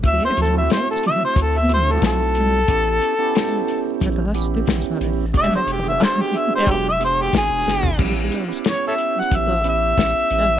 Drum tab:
CC |----------------|----------------|----------------|x---------------|
HH |x-x-x-x-x-x-x-x-|x-x-x-x-x-x-x-x-|x-x-x-x-x-x-x---|--x-x-x-x-x-x-x-|
SD |----o-------o---|----o-------o---|----o-------o-o-|----o-------o---|
FT |----------------|----------------|---------------o|----------------|
BD |o-------o---o---|o-------o---o---|o-------o---o---|o-------o---o---|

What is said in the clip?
þetta er eitthvað sem mótast í fyrir einhver tíma Já. Mhm. Einmitt. ég held að það sé stuttasvarið Einmitt. mitt allavega Já. Algjörlega, sko. Mér finnst þetta gett